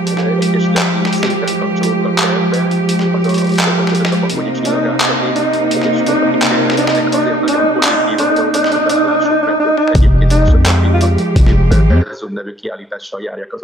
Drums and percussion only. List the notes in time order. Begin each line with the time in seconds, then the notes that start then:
0.07 closed hi-hat
0.17 snare
0.42 closed hi-hat
0.77 clap, closed hi-hat
1.05 snare
1.13 closed hi-hat
1.23 snare
1.30 closed hi-hat
1.48 closed hi-hat
1.83 closed hi-hat
2.18 clap, closed hi-hat
2.54 closed hi-hat
2.71 closed hi-hat
2.89 closed hi-hat
2.99 snare
3.24 closed hi-hat
3.29 closed hi-hat
3.34 closed hi-hat
3.38 closed hi-hat
3.42 closed hi-hat
3.44 closed hi-hat
3.47 closed hi-hat
3.49 closed hi-hat
3.52 closed hi-hat
3.54 closed hi-hat
3.56 closed hi-hat
3.58 clap, closed hi-hat
3.59 closed hi-hat
3.87 snare
3.95 closed hi-hat
4.05 snare
4.12 closed hi-hat
4.30 closed hi-hat
4.65 closed hi-hat
5.00 clap, closed hi-hat
5.36 closed hi-hat
5.53 closed hi-hat
5.71 closed hi-hat
5.82 snare
6.06 closed hi-hat
6.42 clap, closed hi-hat
6.70 snare
6.77 closed hi-hat
6.87 snare
6.95 closed hi-hat
7.12 closed hi-hat
7.48 closed hi-hat
7.83 clap, closed hi-hat
8.18 closed hi-hat
8.36 closed hi-hat
8.54 closed hi-hat
8.64 snare
8.72 closed hi-hat
8.89 closed hi-hat
9.77 high tom
9.88 mid tom
9.95 kick, closed hi-hat
10.30 closed hi-hat
10.48 kick
10.66 clap, closed hi-hat
11.01 closed hi-hat
11.18 closed hi-hat
11.36 kick, closed hi-hat
11.46 snare
11.72 closed hi-hat